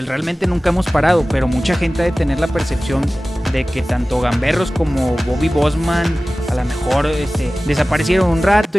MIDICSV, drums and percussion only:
0, 0, Header, 1, 2, 480
1, 0, Start_track
1, 0, Tempo, 431655
1, 490, Time_signature, 4, 2, 24, 8
1, 9621, End_track
2, 0, Start_track
2, 0, Title_t, "Drums"
2, 490, Note_on_c, 9, 36, 117
2, 490, Note_on_c, 9, 42, 95
2, 601, Note_off_c, 9, 36, 0
2, 601, Note_off_c, 9, 42, 0
2, 610, Note_on_c, 9, 42, 40
2, 721, Note_off_c, 9, 42, 0
2, 730, Note_on_c, 9, 46, 99
2, 841, Note_off_c, 9, 46, 0
2, 850, Note_on_c, 9, 42, 38
2, 961, Note_off_c, 9, 42, 0
2, 970, Note_on_c, 9, 36, 111
2, 970, Note_on_c, 9, 39, 125
2, 970, Note_on_c, 9, 42, 99
2, 1081, Note_off_c, 9, 36, 0
2, 1081, Note_off_c, 9, 39, 0
2, 1081, Note_off_c, 9, 42, 0
2, 1090, Note_on_c, 9, 42, 41
2, 1201, Note_off_c, 9, 42, 0
2, 1210, Note_on_c, 9, 46, 86
2, 1321, Note_off_c, 9, 46, 0
2, 1330, Note_on_c, 9, 42, 37
2, 1441, Note_off_c, 9, 42, 0
2, 1450, Note_on_c, 9, 36, 119
2, 1450, Note_on_c, 9, 42, 100
2, 1561, Note_off_c, 9, 36, 0
2, 1561, Note_off_c, 9, 42, 0
2, 1570, Note_on_c, 9, 42, 42
2, 1681, Note_off_c, 9, 42, 0
2, 1690, Note_on_c, 9, 46, 105
2, 1801, Note_off_c, 9, 46, 0
2, 1810, Note_on_c, 9, 42, 41
2, 1921, Note_off_c, 9, 42, 0
2, 1930, Note_on_c, 9, 36, 113
2, 1930, Note_on_c, 9, 39, 127
2, 1930, Note_on_c, 9, 42, 107
2, 2041, Note_off_c, 9, 36, 0
2, 2041, Note_off_c, 9, 39, 0
2, 2041, Note_off_c, 9, 42, 0
2, 2050, Note_on_c, 9, 42, 41
2, 2161, Note_off_c, 9, 42, 0
2, 2170, Note_on_c, 9, 46, 96
2, 2281, Note_off_c, 9, 46, 0
2, 2290, Note_on_c, 9, 42, 41
2, 2401, Note_off_c, 9, 42, 0
2, 2410, Note_on_c, 9, 36, 121
2, 2410, Note_on_c, 9, 42, 92
2, 2521, Note_off_c, 9, 36, 0
2, 2521, Note_off_c, 9, 42, 0
2, 2530, Note_on_c, 9, 42, 39
2, 2641, Note_off_c, 9, 42, 0
2, 2650, Note_on_c, 9, 46, 101
2, 2761, Note_off_c, 9, 46, 0
2, 2770, Note_on_c, 9, 42, 36
2, 2881, Note_off_c, 9, 42, 0
2, 2890, Note_on_c, 9, 36, 115
2, 2890, Note_on_c, 9, 39, 127
2, 2890, Note_on_c, 9, 42, 95
2, 3001, Note_off_c, 9, 36, 0
2, 3001, Note_off_c, 9, 39, 0
2, 3001, Note_off_c, 9, 42, 0
2, 3010, Note_on_c, 9, 39, 38
2, 3010, Note_on_c, 9, 42, 40
2, 3121, Note_off_c, 9, 39, 0
2, 3121, Note_off_c, 9, 42, 0
2, 3130, Note_on_c, 9, 46, 90
2, 3241, Note_off_c, 9, 46, 0
2, 3250, Note_on_c, 9, 42, 38
2, 3361, Note_off_c, 9, 42, 0
2, 3370, Note_on_c, 9, 36, 117
2, 3370, Note_on_c, 9, 42, 93
2, 3481, Note_off_c, 9, 36, 0
2, 3481, Note_off_c, 9, 42, 0
2, 3490, Note_on_c, 9, 42, 41
2, 3601, Note_off_c, 9, 42, 0
2, 3610, Note_on_c, 9, 46, 108
2, 3721, Note_off_c, 9, 46, 0
2, 3730, Note_on_c, 9, 42, 43
2, 3841, Note_off_c, 9, 42, 0
2, 3850, Note_on_c, 9, 36, 127
2, 3850, Note_on_c, 9, 39, 127
2, 3850, Note_on_c, 9, 42, 94
2, 3961, Note_off_c, 9, 36, 0
2, 3961, Note_off_c, 9, 39, 0
2, 3961, Note_off_c, 9, 42, 0
2, 3970, Note_on_c, 9, 42, 40
2, 4081, Note_off_c, 9, 42, 0
2, 4090, Note_on_c, 9, 46, 96
2, 4201, Note_off_c, 9, 46, 0
2, 4210, Note_on_c, 9, 42, 39
2, 4321, Note_off_c, 9, 42, 0
2, 4330, Note_on_c, 9, 36, 126
2, 4330, Note_on_c, 9, 42, 89
2, 4441, Note_off_c, 9, 36, 0
2, 4441, Note_off_c, 9, 42, 0
2, 4450, Note_on_c, 9, 42, 37
2, 4561, Note_off_c, 9, 42, 0
2, 4570, Note_on_c, 9, 46, 103
2, 4681, Note_off_c, 9, 46, 0
2, 4810, Note_on_c, 9, 36, 116
2, 4810, Note_on_c, 9, 39, 127
2, 4810, Note_on_c, 9, 42, 91
2, 4921, Note_off_c, 9, 36, 0
2, 4921, Note_off_c, 9, 39, 0
2, 4921, Note_off_c, 9, 42, 0
2, 4930, Note_on_c, 9, 42, 38
2, 5041, Note_off_c, 9, 42, 0
2, 5050, Note_on_c, 9, 46, 95
2, 5161, Note_off_c, 9, 46, 0
2, 5170, Note_on_c, 9, 42, 37
2, 5281, Note_off_c, 9, 42, 0
2, 5290, Note_on_c, 9, 36, 127
2, 5290, Note_on_c, 9, 42, 89
2, 5401, Note_off_c, 9, 36, 0
2, 5401, Note_off_c, 9, 42, 0
2, 5410, Note_on_c, 9, 42, 39
2, 5521, Note_off_c, 9, 42, 0
2, 5530, Note_on_c, 9, 46, 112
2, 5641, Note_off_c, 9, 46, 0
2, 5650, Note_on_c, 9, 42, 38
2, 5761, Note_off_c, 9, 42, 0
2, 5770, Note_on_c, 9, 36, 119
2, 5770, Note_on_c, 9, 39, 127
2, 5770, Note_on_c, 9, 42, 95
2, 5881, Note_off_c, 9, 36, 0
2, 5881, Note_off_c, 9, 39, 0
2, 5881, Note_off_c, 9, 42, 0
2, 5890, Note_on_c, 9, 42, 38
2, 6001, Note_off_c, 9, 42, 0
2, 6010, Note_on_c, 9, 46, 93
2, 6121, Note_off_c, 9, 46, 0
2, 6130, Note_on_c, 9, 42, 36
2, 6241, Note_off_c, 9, 42, 0
2, 6250, Note_on_c, 9, 36, 118
2, 6250, Note_on_c, 9, 42, 90
2, 6361, Note_off_c, 9, 36, 0
2, 6361, Note_off_c, 9, 42, 0
2, 6370, Note_on_c, 9, 42, 38
2, 6481, Note_off_c, 9, 42, 0
2, 6490, Note_on_c, 9, 46, 104
2, 6601, Note_off_c, 9, 46, 0
2, 6610, Note_on_c, 9, 42, 34
2, 6721, Note_off_c, 9, 42, 0
2, 6730, Note_on_c, 9, 36, 121
2, 6730, Note_on_c, 9, 39, 119
2, 6730, Note_on_c, 9, 42, 86
2, 6841, Note_off_c, 9, 36, 0
2, 6841, Note_off_c, 9, 39, 0
2, 6841, Note_off_c, 9, 42, 0
2, 6850, Note_on_c, 9, 39, 36
2, 6850, Note_on_c, 9, 42, 39
2, 6961, Note_off_c, 9, 39, 0
2, 6961, Note_off_c, 9, 42, 0
2, 6970, Note_on_c, 9, 46, 97
2, 7081, Note_off_c, 9, 46, 0
2, 7090, Note_on_c, 9, 42, 35
2, 7201, Note_off_c, 9, 42, 0
2, 7210, Note_on_c, 9, 36, 122
2, 7210, Note_on_c, 9, 42, 87
2, 7321, Note_off_c, 9, 36, 0
2, 7321, Note_off_c, 9, 42, 0
2, 7330, Note_on_c, 9, 42, 39
2, 7441, Note_off_c, 9, 42, 0
2, 7450, Note_on_c, 9, 46, 107
2, 7561, Note_off_c, 9, 46, 0
2, 7570, Note_on_c, 9, 42, 36
2, 7681, Note_off_c, 9, 42, 0
2, 7690, Note_on_c, 9, 36, 116
2, 7690, Note_on_c, 9, 39, 127
2, 7690, Note_on_c, 9, 42, 96
2, 7801, Note_off_c, 9, 36, 0
2, 7801, Note_off_c, 9, 39, 0
2, 7801, Note_off_c, 9, 42, 0
2, 7810, Note_on_c, 9, 42, 37
2, 7921, Note_off_c, 9, 42, 0
2, 7930, Note_on_c, 9, 46, 95
2, 8041, Note_off_c, 9, 46, 0
2, 8050, Note_on_c, 9, 42, 36
2, 8161, Note_off_c, 9, 42, 0
2, 8170, Note_on_c, 9, 36, 120
2, 8170, Note_on_c, 9, 42, 88
2, 8281, Note_off_c, 9, 36, 0
2, 8281, Note_off_c, 9, 42, 0
2, 8290, Note_on_c, 9, 42, 36
2, 8401, Note_off_c, 9, 42, 0
2, 8410, Note_on_c, 9, 46, 104
2, 8521, Note_off_c, 9, 46, 0
2, 8530, Note_on_c, 9, 42, 35
2, 8641, Note_off_c, 9, 42, 0
2, 8650, Note_on_c, 9, 36, 113
2, 8650, Note_on_c, 9, 39, 120
2, 8650, Note_on_c, 9, 42, 95
2, 8761, Note_off_c, 9, 36, 0
2, 8761, Note_off_c, 9, 39, 0
2, 8761, Note_off_c, 9, 42, 0
2, 8770, Note_on_c, 9, 42, 35
2, 8881, Note_off_c, 9, 42, 0
2, 8890, Note_on_c, 9, 46, 92
2, 9001, Note_off_c, 9, 46, 0
2, 9010, Note_on_c, 9, 42, 36
2, 9121, Note_off_c, 9, 42, 0
2, 9130, Note_on_c, 9, 36, 120
2, 9130, Note_on_c, 9, 42, 89
2, 9241, Note_off_c, 9, 36, 0
2, 9241, Note_off_c, 9, 42, 0
2, 9250, Note_on_c, 9, 42, 38
2, 9361, Note_off_c, 9, 42, 0
2, 9370, Note_on_c, 9, 46, 109
2, 9481, Note_off_c, 9, 46, 0
2, 9490, Note_on_c, 9, 42, 38
2, 9601, Note_off_c, 9, 42, 0
2, 9621, End_track
0, 0, End_of_file